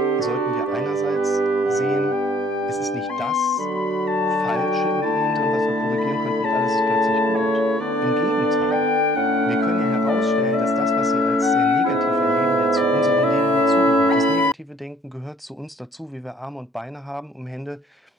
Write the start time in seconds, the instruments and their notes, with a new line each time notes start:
Already playing: bassoon D3, french horn C4, clarinet G4, oboe C5, flute F#5
0.20 french horn D4, clarinet F#4, oboe D5, flute A5
0.66 bassoon G2, french horn D4, clarinet G4, oboe D5, flute B5
1.15 french horn B3, oboe B4, flute G5
1.65 french horn D4, oboe F#5, flute F#5
2.11 french horn B3, oboe G5, flute G5
2.60 french horn D4
3.09 french horn B3, flute C6, oboe C6
3.57 bassoon D3, french horn F#3, clarinet F#4, flute B5, oboe B5
4.06 flute A5, oboe A5
4.55 flute G5, oboe G5
5.02 french horn A3, clarinet E4, oboe A5, flute A5
5.97 flute B5, oboe B5
6.43 bassoon C#3, french horn A3, flute A5, oboe A5
7.35 flute C#5, oboe C#5
7.80 bassoon D3, french horn B3, clarinet D4, oboe D5, flute D5
8.71 oboe G5, flute G5
9.15 bassoon A2, french horn A3, clarinet C#4, flute F#5, oboe F#5
9.59 flute E5, oboe E5
10.07 flute D5, oboe D5
10.53 clarinet C#4, oboe E5, flute E5
11.41 flute F#5, oboe F#5
11.84 bassoon G#2, french horn B3, clarinet E4, oboe E5, flute E5
12.77 oboe D5, flute D5
13.21 bassoon A2, french horn C#4, clarinet E4, flute E5, oboe E5
14.10 oboe B5, flute B5